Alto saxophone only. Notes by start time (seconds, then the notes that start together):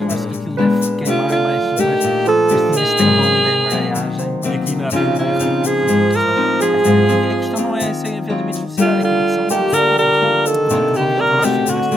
Already playing: G#4
1.09 F4
1.32 F4
1.80 G4
2.29 A4
2.77 G#4
4.96 F4
5.19 F4
5.66 G#4
6.16 A#4
6.62 G#4
8.81 F4
9.05 F4
9.51 G4
9.74 A#4
9.98 A#4
10.46 A4
10.97 G4
11.20 A#4
11.45 G4
11.69 F#4